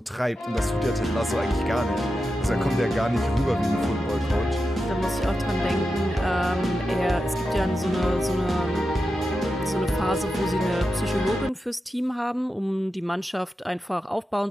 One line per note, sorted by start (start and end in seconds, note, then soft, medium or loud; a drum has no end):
0.38 1.04 C4 medium
0.38 1.01 F4 medium
0.57 0.97 G#1 medium
0.57 1.26 G#2 medium
0.57 1.08 G#3 medium
0.57 1.08 D#4 medium
0.57 1.08 F4 medium
0.57 1.08 C5 medium
0.57 kick loud
0.57 closed hi-hat medium
0.83 closed hi-hat medium
1.04 1.44 D#2 medium
1.04 1.94 C4 medium
1.04 1.51 F4 medium
1.04 1.51 G#4 medium
1.04 snare loud
1.04 closed hi-hat medium
1.30 1.71 G#3 medium
1.30 1.71 D#4 medium
1.30 1.72 F4 medium
1.30 1.72 G4 medium
1.30 closed hi-hat medium
1.41 snare soft
1.51 1.91 D#2 medium
1.51 2.41 D#4 medium
1.51 1.98 F4 medium
1.51 1.98 A#4 medium
1.51 kick loud
1.51 closed hi-hat medium
1.76 closed hi-hat medium
1.86 2.29 G#3 medium
1.86 2.29 D#4 medium
1.86 2.29 F4 medium
1.86 2.30 C5 medium
1.97 2.20 C2 medium
1.97 2.42 C4 medium
1.97 2.42 F4 medium
1.97 2.45 G#4 medium
1.97 snare loud
1.97 closed hi-hat medium
2.23 2.41 B1 medium
2.23 closed hi-hat medium
2.43 2.84 A#1 loud
2.43 3.12 A#2 medium
2.43 2.94 G#3 medium
2.43 2.94 C#4 medium
2.43 2.90 C#4 medium
2.43 2.95 F4 medium
2.43 2.87 G4 medium
2.43 2.95 A#4 medium
2.43 kick loud
2.43 closed hi-hat medium
2.70 closed hi-hat medium
2.90 3.12 C2 medium
2.90 3.36 G#3 medium
2.90 3.37 C#4 medium
2.90 3.36 F4 medium
2.90 snare medium
2.90 closed hi-hat medium
3.16 3.34 C#2 medium
3.16 3.57 G#3 medium
3.16 3.57 C#4 medium
3.16 3.58 F4 medium
3.16 3.22 G#4 medium
3.16 closed hi-hat medium
3.22 3.60 A#4 medium
3.37 3.77 F2 medium
3.37 4.27 G#3 medium
3.37 4.27 C#4 medium
3.37 3.81 F4 medium
3.37 kick loud
3.37 closed hi-hat medium
3.63 closed hi-hat medium
3.73 4.15 G#3 medium
3.73 4.15 C#4 medium
3.73 4.16 F4 medium
3.73 3.78 A4 medium
3.79 4.07 G#4 medium
3.79 4.19 A#4 medium
3.79 closed hi-hat medium
3.84 4.06 D#2 medium
3.84 snare loud
4.08 4.28 D2 medium
4.08 4.98 C4 medium
4.08 4.76 F4 medium
4.08 4.72 G#4 medium
4.08 closed hi-hat medium
4.20 snare soft
4.30 4.70 C#2 medium
4.30 4.98 C#3 medium
4.30 4.80 G#3 medium
4.30 4.81 C4 medium
4.30 4.36 D#4 medium
4.30 4.81 C5 medium
4.30 kick medium
4.30 closed hi-hat medium
4.36 4.83 F4 medium
4.56 closed hi-hat medium
4.76 5.17 G#1 medium
4.76 5.22 F4 medium
4.76 5.20 A#4 medium
4.76 snare medium
4.76 closed hi-hat medium
5.02 5.43 G#3 medium
5.02 5.44 C#4 medium
5.02 5.44 F4 medium
5.02 5.44 C#5 medium
5.02 closed hi-hat medium
5.13 snare soft
5.23 5.63 G#1 medium
5.23 6.13 C4 medium
5.23 6.13 F4 medium
5.23 6.16 G#4 loud
5.23 kick loud
5.23 closed hi-hat medium
5.49 closed hi-hat medium
5.59 6.01 C#3 medium
5.59 6.01 G#3 medium
5.59 6.02 F4 medium
5.59 6.02 C5 medium
5.69 5.92 F2 medium
5.69 snare loud
5.69 closed hi-hat medium
5.96 6.14 E2 medium
5.96 closed hi-hat medium
6.15 6.56 D#2 loud
6.15 6.85 D#3 medium
6.15 7.05 A#3 medium
6.15 6.67 A#3 medium
6.15 7.05 C#4 medium
6.15 6.67 D#4 medium
6.15 7.09 G4 medium
6.15 6.67 G4 medium
6.15 6.67 C#5 medium
6.15 kick loud
6.15 closed hi-hat medium
6.43 closed hi-hat medium
6.63 7.02 A#1 medium
6.63 snare loud
6.63 closed hi-hat medium
6.88 7.29 A#3 medium
6.88 7.30 D#4 medium
6.88 7.30 G4 medium
6.88 7.30 C#5 medium
6.88 closed hi-hat medium
7.10 7.49 A#1 medium
7.10 7.99 G3 medium
7.10 7.99 A#3 medium
7.10 7.80 D#4 medium
7.10 kick loud
7.10 closed hi-hat medium
7.36 closed hi-hat medium
7.45 7.87 A#3 medium
7.45 7.88 D#4 medium
7.45 7.88 G4 medium
7.45 7.88 C5 medium
7.56 7.96 F2 medium
7.56 kick medium
7.56 snare soft
7.82 8.71 C4 medium
7.82 8.48 D#4 medium
7.82 8.48 G4 medium
7.82 snare medium
7.93 snare medium
8.02 8.42 G#1 medium
8.02 8.71 G#2 medium
8.02 8.53 G#3 medium
8.02 8.53 D#4 medium
8.02 8.53 G4 medium
8.02 8.53 C5 medium
8.02 kick loud
8.02 closed hi-hat medium
8.29 closed hi-hat medium
8.49 8.89 D#2 medium
8.49 8.95 D#4 medium
8.49 9.38 G4 medium
8.49 8.96 A#4 medium
8.49 snare medium
8.49 closed hi-hat medium
8.74 9.16 G#3 medium
8.74 9.16 D#4 medium
8.74 9.16 G4 medium
8.74 9.16 A#4 medium
8.74 closed hi-hat medium
8.95 9.35 D#2 medium
8.95 9.85 C4 medium
8.95 9.41 D#4 medium
8.95 9.43 G#4 loud
8.95 kick loud
8.95 closed hi-hat medium
9.21 closed hi-hat medium
9.31 9.74 G#3 medium
9.31 9.74 D#4 medium
9.31 9.74 G4 medium
9.31 9.74 C5 medium
9.41 9.90 C2 medium
9.41 9.85 D#4 medium
9.41 9.85 G4 medium
9.41 9.89 A#4 medium
9.41 snare loud
9.41 closed hi-hat medium
9.67 closed hi-hat medium
9.88 10.28 E1 medium
9.88 10.57 E3 medium
9.88 10.39 G#3 medium
9.88 10.39 D#4 medium
9.88 10.34 D#4 medium
9.88 10.39 G#4 medium
9.88 10.78 G#4 medium
9.88 10.39 B4 medium
9.88 10.35 B4 medium
9.88 kick loud
9.88 closed hi-hat medium
10.14 closed hi-hat medium
10.34 10.75 B1 medium
10.34 10.79 D#4 medium
10.34 10.82 A#4 loud
10.34 snare medium
10.34 closed hi-hat medium
10.59 10.79 G#3 medium
10.59 10.79 D#4 medium
10.59 10.81 E4 medium
10.59 10.82 C#5 medium
10.59 closed hi-hat medium
10.71 snare soft
10.81 11.21 G#1 medium
10.81 11.49 G#2 medium
10.81 11.11 G#3 medium
10.81 11.49 C4 medium
10.81 11.11 D#4 medium
10.81 11.49 D#4 medium
10.81 11.11 F#4 medium
10.81 11.49 G#4 loud
10.81 11.12 C5 medium
10.81 kick loud
10.81 closed hi-hat medium
11.07 closed hi-hat medium
11.18 11.49 G#3 medium
11.18 11.49 D#4 medium
11.18 11.49 F#4 medium
11.18 11.49 C5 medium
11.27 11.49 G1 medium
11.27 snare loud
11.27 closed hi-hat medium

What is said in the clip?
treibt. Und das tut ja Ted Lasso eigentlich gar nicht. Also er kommt ja gar nicht rüber wie ein Footballcoach. Da muss ich auch dran denken, ähm, er, es gibt ja so eine, so eine so eine Phase, wo sie eine Psychologin fürs Team haben, um die Mannschaft einfach aufbauen